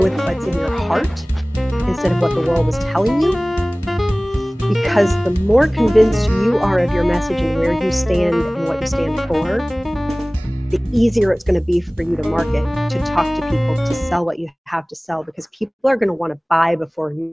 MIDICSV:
0, 0, Header, 1, 5, 480
1, 0, Start_track
1, 0, Key_signature, -3, "minor"
1, 0, Tempo, 254453
1, 517, Time_signature, 4, 2, 24, 8
1, 26734, End_track
2, 0, Start_track
2, 0, Title_t, "Tenor saxophone"
2, 0, Program_c, 0, 66
2, 91, Note_on_c, 0, 60, 77
2, 339, Note_off_c, 0, 60, 0
2, 350, Note_on_c, 0, 61, 102
2, 560, Note_on_c, 0, 60, 77
2, 588, Note_off_c, 0, 61, 0
2, 716, Note_on_c, 0, 58, 78
2, 744, Note_off_c, 0, 60, 0
2, 866, Note_on_c, 0, 60, 77
2, 895, Note_off_c, 0, 58, 0
2, 1032, Note_on_c, 0, 61, 100
2, 1061, Note_off_c, 0, 60, 0
2, 1300, Note_on_c, 0, 58, 88
2, 1329, Note_off_c, 0, 61, 0
2, 1517, Note_on_c, 0, 56, 77
2, 1545, Note_off_c, 0, 58, 0
2, 1777, Note_off_c, 0, 56, 0
2, 1789, Note_on_c, 0, 60, 92
2, 1898, Note_off_c, 0, 60, 0
2, 2956, Note_on_c, 0, 60, 85
2, 3203, Note_off_c, 0, 60, 0
2, 3238, Note_on_c, 0, 58, 81
2, 3461, Note_on_c, 0, 59, 82
2, 3489, Note_off_c, 0, 58, 0
2, 3714, Note_off_c, 0, 59, 0
2, 3726, Note_on_c, 0, 62, 91
2, 3936, Note_on_c, 0, 65, 94
2, 3964, Note_off_c, 0, 62, 0
2, 4182, Note_off_c, 0, 65, 0
2, 4193, Note_on_c, 0, 68, 110
2, 4423, Note_on_c, 0, 67, 90
2, 4452, Note_off_c, 0, 68, 0
2, 4653, Note_on_c, 0, 65, 86
2, 4681, Note_off_c, 0, 67, 0
2, 4876, Note_on_c, 0, 63, 82
2, 4904, Note_off_c, 0, 65, 0
2, 5126, Note_off_c, 0, 63, 0
2, 5137, Note_on_c, 0, 61, 87
2, 5575, Note_off_c, 0, 61, 0
2, 5815, Note_on_c, 0, 64, 83
2, 6070, Note_off_c, 0, 64, 0
2, 6078, Note_on_c, 0, 67, 106
2, 6302, Note_on_c, 0, 65, 93
2, 6330, Note_off_c, 0, 67, 0
2, 7052, Note_off_c, 0, 65, 0
2, 7297, Note_on_c, 0, 65, 82
2, 7506, Note_off_c, 0, 65, 0
2, 7517, Note_on_c, 0, 68, 103
2, 7747, Note_on_c, 0, 67, 87
2, 7775, Note_off_c, 0, 68, 0
2, 8492, Note_off_c, 0, 67, 0
2, 8710, Note_on_c, 0, 67, 83
2, 8947, Note_off_c, 0, 67, 0
2, 8958, Note_on_c, 0, 70, 105
2, 9210, Note_on_c, 0, 65, 97
2, 9238, Note_off_c, 0, 70, 0
2, 9942, Note_off_c, 0, 65, 0
2, 10884, Note_on_c, 0, 63, 100
2, 11104, Note_on_c, 0, 65, 89
2, 11132, Note_off_c, 0, 63, 0
2, 11552, Note_off_c, 0, 65, 0
2, 11563, Note_on_c, 0, 56, 99
2, 11847, Note_on_c, 0, 58, 104
2, 11875, Note_off_c, 0, 56, 0
2, 12312, Note_on_c, 0, 62, 91
2, 12340, Note_off_c, 0, 58, 0
2, 12774, Note_off_c, 0, 62, 0
2, 12785, Note_on_c, 0, 60, 87
2, 12989, Note_on_c, 0, 62, 95
2, 13017, Note_off_c, 0, 60, 0
2, 13270, Note_on_c, 0, 63, 97
2, 13298, Note_off_c, 0, 62, 0
2, 13483, Note_on_c, 0, 62, 95
2, 13512, Note_off_c, 0, 63, 0
2, 13764, Note_on_c, 0, 60, 99
2, 13792, Note_off_c, 0, 62, 0
2, 14247, Note_on_c, 0, 61, 87
2, 14275, Note_off_c, 0, 60, 0
2, 14461, Note_on_c, 0, 63, 97
2, 14489, Note_off_c, 0, 61, 0
2, 14712, Note_off_c, 0, 63, 0
2, 14723, Note_on_c, 0, 60, 93
2, 15161, Note_off_c, 0, 60, 0
2, 15201, Note_on_c, 0, 57, 80
2, 15403, Note_on_c, 0, 56, 88
2, 15431, Note_off_c, 0, 57, 0
2, 15677, Note_off_c, 0, 56, 0
2, 15692, Note_on_c, 0, 58, 94
2, 16141, Note_on_c, 0, 61, 92
2, 16169, Note_off_c, 0, 58, 0
2, 16615, Note_off_c, 0, 61, 0
2, 16627, Note_on_c, 0, 60, 83
2, 16714, Note_off_c, 0, 60, 0
2, 16833, Note_on_c, 0, 61, 92
2, 17119, Note_on_c, 0, 63, 87
2, 17147, Note_off_c, 0, 61, 0
2, 17303, Note_off_c, 0, 63, 0
2, 17315, Note_on_c, 0, 61, 87
2, 17440, Note_off_c, 0, 61, 0
2, 17611, Note_on_c, 0, 63, 89
2, 17781, Note_off_c, 0, 63, 0
2, 17817, Note_on_c, 0, 60, 89
2, 18067, Note_off_c, 0, 60, 0
2, 18088, Note_on_c, 0, 62, 88
2, 18260, Note_off_c, 0, 62, 0
2, 18298, Note_on_c, 0, 60, 79
2, 18547, Note_off_c, 0, 60, 0
2, 18581, Note_on_c, 0, 63, 82
2, 18747, Note_off_c, 0, 63, 0
2, 18774, Note_on_c, 0, 62, 85
2, 19473, Note_off_c, 0, 62, 0
2, 23096, Note_on_c, 0, 56, 79
2, 23381, Note_on_c, 0, 58, 88
2, 23410, Note_off_c, 0, 56, 0
2, 23867, Note_on_c, 0, 62, 91
2, 23895, Note_off_c, 0, 58, 0
2, 24048, Note_off_c, 0, 62, 0
2, 24070, Note_on_c, 0, 62, 96
2, 24319, Note_off_c, 0, 62, 0
2, 24344, Note_on_c, 0, 60, 88
2, 24557, Note_on_c, 0, 62, 96
2, 24585, Note_off_c, 0, 60, 0
2, 24821, Note_off_c, 0, 62, 0
2, 24847, Note_on_c, 0, 63, 101
2, 25273, Note_off_c, 0, 63, 0
2, 25303, Note_on_c, 0, 62, 91
2, 25501, Note_on_c, 0, 60, 97
2, 25529, Note_off_c, 0, 62, 0
2, 25970, Note_off_c, 0, 60, 0
2, 25983, Note_on_c, 0, 61, 90
2, 26277, Note_on_c, 0, 60, 83
2, 26305, Note_off_c, 0, 61, 0
2, 26734, Note_off_c, 0, 60, 0
2, 26734, End_track
3, 0, Start_track
3, 0, Title_t, "Upright bass"
3, 0, Program_c, 1, 32
3, 25, Note_on_c, 1, 44, 90
3, 497, Note_off_c, 1, 44, 0
3, 506, Note_on_c, 1, 37, 86
3, 978, Note_off_c, 1, 37, 0
3, 992, Note_on_c, 1, 39, 95
3, 1260, Note_off_c, 1, 39, 0
3, 1467, Note_on_c, 1, 41, 81
3, 1938, Note_off_c, 1, 41, 0
3, 1953, Note_on_c, 1, 39, 92
3, 2421, Note_off_c, 1, 39, 0
3, 2436, Note_on_c, 1, 38, 93
3, 2902, Note_off_c, 1, 38, 0
3, 2910, Note_on_c, 1, 36, 92
3, 3379, Note_off_c, 1, 36, 0
3, 3389, Note_on_c, 1, 31, 85
3, 3658, Note_off_c, 1, 31, 0
3, 3866, Note_on_c, 1, 35, 91
3, 4336, Note_off_c, 1, 35, 0
3, 4347, Note_on_c, 1, 36, 90
3, 4811, Note_off_c, 1, 36, 0
3, 4823, Note_on_c, 1, 34, 96
3, 4983, Note_on_c, 1, 31, 59
3, 5012, Note_off_c, 1, 34, 0
3, 5133, Note_off_c, 1, 31, 0
3, 5144, Note_on_c, 1, 27, 68
3, 5282, Note_off_c, 1, 27, 0
3, 5293, Note_on_c, 1, 33, 89
3, 5769, Note_off_c, 1, 33, 0
3, 5780, Note_on_c, 1, 37, 94
3, 6237, Note_off_c, 1, 37, 0
3, 6249, Note_on_c, 1, 38, 90
3, 6726, Note_off_c, 1, 38, 0
3, 6738, Note_on_c, 1, 41, 97
3, 7205, Note_off_c, 1, 41, 0
3, 7216, Note_on_c, 1, 43, 86
3, 7688, Note_off_c, 1, 43, 0
3, 7701, Note_on_c, 1, 44, 97
3, 7970, Note_off_c, 1, 44, 0
3, 8186, Note_on_c, 1, 48, 93
3, 8648, Note_off_c, 1, 48, 0
3, 8660, Note_on_c, 1, 46, 97
3, 9128, Note_off_c, 1, 46, 0
3, 9140, Note_on_c, 1, 44, 94
3, 9608, Note_off_c, 1, 44, 0
3, 9621, Note_on_c, 1, 43, 95
3, 9780, Note_on_c, 1, 39, 60
3, 9809, Note_off_c, 1, 43, 0
3, 9936, Note_off_c, 1, 39, 0
3, 9947, Note_on_c, 1, 36, 69
3, 10090, Note_off_c, 1, 36, 0
3, 10101, Note_on_c, 1, 39, 95
3, 10561, Note_off_c, 1, 39, 0
3, 10572, Note_on_c, 1, 36, 101
3, 11035, Note_off_c, 1, 36, 0
3, 11047, Note_on_c, 1, 31, 95
3, 11507, Note_off_c, 1, 31, 0
3, 11518, Note_on_c, 1, 35, 91
3, 11994, Note_off_c, 1, 35, 0
3, 12013, Note_on_c, 1, 36, 79
3, 12462, Note_off_c, 1, 36, 0
3, 12498, Note_on_c, 1, 35, 76
3, 12945, Note_off_c, 1, 35, 0
3, 12970, Note_on_c, 1, 31, 77
3, 13686, Note_off_c, 1, 31, 0
3, 13927, Note_on_c, 1, 32, 80
3, 14645, Note_off_c, 1, 32, 0
3, 14882, Note_on_c, 1, 36, 78
3, 15337, Note_off_c, 1, 36, 0
3, 15374, Note_on_c, 1, 38, 72
3, 15823, Note_off_c, 1, 38, 0
3, 15839, Note_on_c, 1, 37, 89
3, 16561, Note_off_c, 1, 37, 0
3, 16609, Note_on_c, 1, 36, 71
3, 16791, Note_off_c, 1, 36, 0
3, 16802, Note_on_c, 1, 32, 79
3, 17523, Note_off_c, 1, 32, 0
3, 17568, Note_on_c, 1, 39, 64
3, 17754, Note_off_c, 1, 39, 0
3, 17765, Note_on_c, 1, 38, 90
3, 18369, Note_off_c, 1, 38, 0
3, 18409, Note_on_c, 1, 41, 58
3, 18558, Note_off_c, 1, 41, 0
3, 18569, Note_on_c, 1, 38, 64
3, 18719, Note_off_c, 1, 38, 0
3, 18730, Note_on_c, 1, 31, 80
3, 19650, Note_off_c, 1, 31, 0
3, 19696, Note_on_c, 1, 36, 83
3, 20413, Note_off_c, 1, 36, 0
3, 20467, Note_on_c, 1, 32, 71
3, 20651, Note_off_c, 1, 32, 0
3, 20663, Note_on_c, 1, 33, 77
3, 21378, Note_off_c, 1, 33, 0
3, 21624, Note_on_c, 1, 38, 88
3, 22339, Note_off_c, 1, 38, 0
3, 22391, Note_on_c, 1, 30, 72
3, 22574, Note_off_c, 1, 30, 0
3, 22586, Note_on_c, 1, 31, 79
3, 23502, Note_off_c, 1, 31, 0
3, 23542, Note_on_c, 1, 36, 87
3, 23994, Note_off_c, 1, 36, 0
3, 24016, Note_on_c, 1, 34, 74
3, 24472, Note_off_c, 1, 34, 0
3, 24507, Note_on_c, 1, 31, 82
3, 25425, Note_off_c, 1, 31, 0
3, 25465, Note_on_c, 1, 34, 87
3, 26184, Note_off_c, 1, 34, 0
3, 26234, Note_on_c, 1, 38, 66
3, 26414, Note_off_c, 1, 38, 0
3, 26425, Note_on_c, 1, 39, 78
3, 26734, Note_off_c, 1, 39, 0
3, 26734, End_track
4, 0, Start_track
4, 0, Title_t, "Muted upright bass strokes"
4, 1273, Note_on_c, 9, 29, 43
4, 1461, Note_off_c, 9, 29, 0
4, 3669, Note_on_c, 9, 29, 40
4, 3857, Note_off_c, 9, 29, 0
4, 7979, Note_on_c, 9, 29, 42
4, 8168, Note_off_c, 9, 29, 0
4, 13750, Note_on_c, 9, 29, 37
4, 13939, Note_off_c, 9, 29, 0
4, 14698, Note_on_c, 9, 29, 39
4, 14886, Note_off_c, 9, 29, 0
4, 21425, Note_on_c, 9, 29, 36
4, 21613, Note_off_c, 9, 29, 0
4, 26734, End_track
5, 0, Start_track
5, 0, Title_t, "Drums"
5, 26, Note_on_c, 9, 44, 73
5, 26, Note_on_c, 9, 51, 83
5, 32, Note_on_c, 9, 36, 24
5, 215, Note_off_c, 9, 44, 0
5, 215, Note_off_c, 9, 51, 0
5, 220, Note_off_c, 9, 36, 0
5, 316, Note_on_c, 9, 38, 56
5, 503, Note_on_c, 9, 51, 69
5, 505, Note_off_c, 9, 38, 0
5, 514, Note_on_c, 9, 36, 20
5, 691, Note_off_c, 9, 51, 0
5, 702, Note_off_c, 9, 36, 0
5, 803, Note_on_c, 9, 38, 42
5, 989, Note_on_c, 9, 44, 52
5, 989, Note_on_c, 9, 51, 74
5, 992, Note_off_c, 9, 38, 0
5, 994, Note_on_c, 9, 36, 25
5, 1178, Note_off_c, 9, 44, 0
5, 1178, Note_off_c, 9, 51, 0
5, 1183, Note_off_c, 9, 36, 0
5, 1272, Note_on_c, 9, 51, 48
5, 1279, Note_on_c, 9, 36, 53
5, 1461, Note_off_c, 9, 51, 0
5, 1468, Note_off_c, 9, 36, 0
5, 1468, Note_on_c, 9, 51, 65
5, 1476, Note_on_c, 9, 36, 19
5, 1657, Note_off_c, 9, 51, 0
5, 1665, Note_off_c, 9, 36, 0
5, 1959, Note_on_c, 9, 36, 23
5, 1961, Note_on_c, 9, 44, 56
5, 1961, Note_on_c, 9, 51, 76
5, 2148, Note_off_c, 9, 36, 0
5, 2150, Note_off_c, 9, 44, 0
5, 2150, Note_off_c, 9, 51, 0
5, 2235, Note_on_c, 9, 51, 53
5, 2424, Note_off_c, 9, 51, 0
5, 2436, Note_on_c, 9, 51, 70
5, 2439, Note_on_c, 9, 36, 21
5, 2625, Note_off_c, 9, 51, 0
5, 2628, Note_off_c, 9, 36, 0
5, 2920, Note_on_c, 9, 36, 20
5, 2921, Note_on_c, 9, 44, 59
5, 2921, Note_on_c, 9, 51, 79
5, 3109, Note_off_c, 9, 36, 0
5, 3110, Note_off_c, 9, 44, 0
5, 3110, Note_off_c, 9, 51, 0
5, 3197, Note_on_c, 9, 51, 53
5, 3386, Note_off_c, 9, 51, 0
5, 3386, Note_on_c, 9, 51, 69
5, 3395, Note_on_c, 9, 36, 23
5, 3575, Note_off_c, 9, 51, 0
5, 3584, Note_off_c, 9, 36, 0
5, 3865, Note_on_c, 9, 44, 65
5, 3865, Note_on_c, 9, 51, 84
5, 3871, Note_on_c, 9, 36, 25
5, 4054, Note_off_c, 9, 44, 0
5, 4054, Note_off_c, 9, 51, 0
5, 4060, Note_off_c, 9, 36, 0
5, 4159, Note_on_c, 9, 51, 53
5, 4348, Note_off_c, 9, 51, 0
5, 4350, Note_on_c, 9, 36, 22
5, 4350, Note_on_c, 9, 51, 69
5, 4538, Note_off_c, 9, 51, 0
5, 4539, Note_off_c, 9, 36, 0
5, 4633, Note_on_c, 9, 51, 52
5, 4822, Note_off_c, 9, 51, 0
5, 4827, Note_on_c, 9, 36, 21
5, 4829, Note_on_c, 9, 44, 67
5, 4829, Note_on_c, 9, 51, 73
5, 5016, Note_off_c, 9, 36, 0
5, 5017, Note_off_c, 9, 44, 0
5, 5017, Note_off_c, 9, 51, 0
5, 5295, Note_on_c, 9, 51, 68
5, 5302, Note_on_c, 9, 36, 28
5, 5483, Note_off_c, 9, 51, 0
5, 5490, Note_off_c, 9, 36, 0
5, 5588, Note_on_c, 9, 38, 44
5, 5774, Note_on_c, 9, 44, 55
5, 5774, Note_on_c, 9, 51, 81
5, 5777, Note_off_c, 9, 38, 0
5, 5781, Note_on_c, 9, 36, 25
5, 5963, Note_off_c, 9, 44, 0
5, 5963, Note_off_c, 9, 51, 0
5, 5970, Note_off_c, 9, 36, 0
5, 6058, Note_on_c, 9, 51, 53
5, 6246, Note_off_c, 9, 51, 0
5, 6259, Note_on_c, 9, 36, 26
5, 6260, Note_on_c, 9, 51, 66
5, 6448, Note_off_c, 9, 36, 0
5, 6448, Note_off_c, 9, 51, 0
5, 6740, Note_on_c, 9, 44, 59
5, 6740, Note_on_c, 9, 51, 73
5, 6741, Note_on_c, 9, 36, 27
5, 6928, Note_off_c, 9, 44, 0
5, 6928, Note_off_c, 9, 51, 0
5, 6929, Note_off_c, 9, 36, 0
5, 7024, Note_on_c, 9, 51, 50
5, 7213, Note_off_c, 9, 51, 0
5, 7221, Note_on_c, 9, 36, 22
5, 7221, Note_on_c, 9, 51, 70
5, 7410, Note_off_c, 9, 36, 0
5, 7410, Note_off_c, 9, 51, 0
5, 7510, Note_on_c, 9, 36, 58
5, 7698, Note_off_c, 9, 36, 0
5, 7705, Note_on_c, 9, 36, 28
5, 7708, Note_on_c, 9, 44, 61
5, 7708, Note_on_c, 9, 51, 80
5, 7894, Note_off_c, 9, 36, 0
5, 7897, Note_off_c, 9, 44, 0
5, 7897, Note_off_c, 9, 51, 0
5, 8185, Note_on_c, 9, 51, 66
5, 8188, Note_on_c, 9, 36, 27
5, 8374, Note_off_c, 9, 51, 0
5, 8377, Note_off_c, 9, 36, 0
5, 8669, Note_on_c, 9, 36, 22
5, 8669, Note_on_c, 9, 44, 69
5, 8669, Note_on_c, 9, 51, 73
5, 8858, Note_off_c, 9, 36, 0
5, 8858, Note_off_c, 9, 44, 0
5, 8858, Note_off_c, 9, 51, 0
5, 8949, Note_on_c, 9, 51, 53
5, 9138, Note_off_c, 9, 51, 0
5, 9146, Note_on_c, 9, 51, 74
5, 9147, Note_on_c, 9, 36, 25
5, 9312, Note_on_c, 9, 38, 29
5, 9335, Note_off_c, 9, 51, 0
5, 9336, Note_off_c, 9, 36, 0
5, 9467, Note_off_c, 9, 38, 0
5, 9467, Note_on_c, 9, 38, 48
5, 9621, Note_on_c, 9, 44, 57
5, 9621, Note_on_c, 9, 51, 87
5, 9627, Note_on_c, 9, 36, 31
5, 9656, Note_off_c, 9, 38, 0
5, 9810, Note_off_c, 9, 44, 0
5, 9810, Note_off_c, 9, 51, 0
5, 9816, Note_off_c, 9, 36, 0
5, 9912, Note_on_c, 9, 51, 57
5, 10100, Note_off_c, 9, 51, 0
5, 10105, Note_on_c, 9, 51, 68
5, 10106, Note_on_c, 9, 36, 27
5, 10294, Note_off_c, 9, 36, 0
5, 10294, Note_off_c, 9, 51, 0
5, 10387, Note_on_c, 9, 36, 61
5, 10576, Note_off_c, 9, 36, 0
5, 10580, Note_on_c, 9, 44, 56
5, 10582, Note_on_c, 9, 38, 54
5, 10768, Note_off_c, 9, 44, 0
5, 10770, Note_off_c, 9, 38, 0
5, 11062, Note_on_c, 9, 38, 89
5, 11250, Note_off_c, 9, 38, 0
5, 11335, Note_on_c, 9, 38, 79
5, 11524, Note_off_c, 9, 38, 0
5, 11533, Note_on_c, 9, 44, 71
5, 11535, Note_on_c, 9, 38, 65
5, 11722, Note_off_c, 9, 44, 0
5, 11724, Note_off_c, 9, 38, 0
5, 11828, Note_on_c, 9, 36, 85
5, 11829, Note_on_c, 9, 49, 88
5, 12016, Note_off_c, 9, 36, 0
5, 12018, Note_off_c, 9, 49, 0
5, 12023, Note_on_c, 9, 36, 36
5, 12212, Note_off_c, 9, 36, 0
5, 12493, Note_on_c, 9, 42, 50
5, 12682, Note_off_c, 9, 42, 0
5, 12788, Note_on_c, 9, 46, 39
5, 12975, Note_off_c, 9, 46, 0
5, 12975, Note_on_c, 9, 46, 42
5, 12977, Note_on_c, 9, 36, 34
5, 13164, Note_off_c, 9, 46, 0
5, 13166, Note_off_c, 9, 36, 0
5, 13460, Note_on_c, 9, 42, 54
5, 13462, Note_on_c, 9, 37, 62
5, 13648, Note_off_c, 9, 42, 0
5, 13650, Note_off_c, 9, 37, 0
5, 13743, Note_on_c, 9, 46, 38
5, 13932, Note_off_c, 9, 46, 0
5, 13934, Note_on_c, 9, 36, 35
5, 13937, Note_on_c, 9, 46, 43
5, 14123, Note_off_c, 9, 36, 0
5, 14125, Note_off_c, 9, 46, 0
5, 14410, Note_on_c, 9, 42, 48
5, 14599, Note_off_c, 9, 42, 0
5, 14696, Note_on_c, 9, 46, 40
5, 14885, Note_off_c, 9, 46, 0
5, 14887, Note_on_c, 9, 46, 43
5, 14890, Note_on_c, 9, 36, 32
5, 15075, Note_off_c, 9, 46, 0
5, 15079, Note_off_c, 9, 36, 0
5, 15355, Note_on_c, 9, 42, 54
5, 15357, Note_on_c, 9, 37, 62
5, 15544, Note_off_c, 9, 42, 0
5, 15546, Note_off_c, 9, 37, 0
5, 15648, Note_on_c, 9, 46, 39
5, 15837, Note_off_c, 9, 46, 0
5, 15849, Note_on_c, 9, 36, 33
5, 15850, Note_on_c, 9, 46, 46
5, 16037, Note_off_c, 9, 36, 0
5, 16039, Note_off_c, 9, 46, 0
5, 16335, Note_on_c, 9, 42, 50
5, 16523, Note_off_c, 9, 42, 0
5, 16619, Note_on_c, 9, 46, 38
5, 16807, Note_off_c, 9, 46, 0
5, 16809, Note_on_c, 9, 36, 34
5, 16810, Note_on_c, 9, 46, 41
5, 16998, Note_off_c, 9, 36, 0
5, 16998, Note_off_c, 9, 46, 0
5, 17288, Note_on_c, 9, 42, 54
5, 17290, Note_on_c, 9, 37, 66
5, 17477, Note_off_c, 9, 42, 0
5, 17478, Note_off_c, 9, 37, 0
5, 17578, Note_on_c, 9, 46, 38
5, 17767, Note_off_c, 9, 46, 0
5, 17770, Note_on_c, 9, 46, 45
5, 17773, Note_on_c, 9, 36, 35
5, 17959, Note_off_c, 9, 46, 0
5, 17962, Note_off_c, 9, 36, 0
5, 18255, Note_on_c, 9, 42, 52
5, 18444, Note_off_c, 9, 42, 0
5, 18545, Note_on_c, 9, 46, 37
5, 18734, Note_off_c, 9, 46, 0
5, 19030, Note_on_c, 9, 38, 60
5, 19219, Note_off_c, 9, 38, 0
5, 19219, Note_on_c, 9, 38, 60
5, 19408, Note_off_c, 9, 38, 0
5, 19508, Note_on_c, 9, 36, 72
5, 19511, Note_on_c, 9, 49, 72
5, 19696, Note_off_c, 9, 36, 0
5, 19699, Note_off_c, 9, 49, 0
5, 19702, Note_on_c, 9, 36, 33
5, 19891, Note_off_c, 9, 36, 0
5, 20188, Note_on_c, 9, 42, 50
5, 20377, Note_off_c, 9, 42, 0
5, 20474, Note_on_c, 9, 46, 37
5, 20663, Note_off_c, 9, 46, 0
5, 20668, Note_on_c, 9, 36, 33
5, 20671, Note_on_c, 9, 46, 45
5, 20856, Note_off_c, 9, 36, 0
5, 20860, Note_off_c, 9, 46, 0
5, 21149, Note_on_c, 9, 42, 58
5, 21151, Note_on_c, 9, 37, 63
5, 21338, Note_off_c, 9, 42, 0
5, 21340, Note_off_c, 9, 37, 0
5, 21438, Note_on_c, 9, 46, 39
5, 21621, Note_off_c, 9, 46, 0
5, 21621, Note_on_c, 9, 46, 48
5, 21627, Note_on_c, 9, 36, 34
5, 21810, Note_off_c, 9, 46, 0
5, 21815, Note_off_c, 9, 36, 0
5, 22111, Note_on_c, 9, 42, 56
5, 22299, Note_off_c, 9, 42, 0
5, 22400, Note_on_c, 9, 46, 38
5, 22589, Note_off_c, 9, 46, 0
5, 22590, Note_on_c, 9, 36, 33
5, 22591, Note_on_c, 9, 46, 43
5, 22779, Note_off_c, 9, 36, 0
5, 22780, Note_off_c, 9, 46, 0
5, 23075, Note_on_c, 9, 42, 55
5, 23077, Note_on_c, 9, 37, 68
5, 23263, Note_off_c, 9, 42, 0
5, 23265, Note_off_c, 9, 37, 0
5, 23359, Note_on_c, 9, 51, 67
5, 23361, Note_on_c, 9, 38, 83
5, 23547, Note_off_c, 9, 51, 0
5, 23549, Note_off_c, 9, 38, 0
5, 24037, Note_on_c, 9, 42, 49
5, 24225, Note_off_c, 9, 42, 0
5, 24319, Note_on_c, 9, 46, 38
5, 24507, Note_off_c, 9, 46, 0
5, 24509, Note_on_c, 9, 46, 46
5, 24514, Note_on_c, 9, 36, 33
5, 24698, Note_off_c, 9, 46, 0
5, 24703, Note_off_c, 9, 36, 0
5, 24988, Note_on_c, 9, 42, 54
5, 24990, Note_on_c, 9, 37, 64
5, 25177, Note_off_c, 9, 42, 0
5, 25179, Note_off_c, 9, 37, 0
5, 25272, Note_on_c, 9, 46, 40
5, 25460, Note_off_c, 9, 46, 0
5, 25466, Note_on_c, 9, 46, 46
5, 25472, Note_on_c, 9, 36, 33
5, 25655, Note_off_c, 9, 46, 0
5, 25661, Note_off_c, 9, 36, 0
5, 25947, Note_on_c, 9, 42, 53
5, 26135, Note_off_c, 9, 42, 0
5, 26225, Note_on_c, 9, 51, 66
5, 26227, Note_on_c, 9, 38, 75
5, 26413, Note_off_c, 9, 51, 0
5, 26415, Note_off_c, 9, 38, 0
5, 26734, End_track
0, 0, End_of_file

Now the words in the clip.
with what's in your heart instead of what the world is telling you. Because the more convinced you are of your message and where you stand and what you stand for, the easier it's going to be for you to market, to talk to people, to sell what you have to sell, because people are going to want to buy before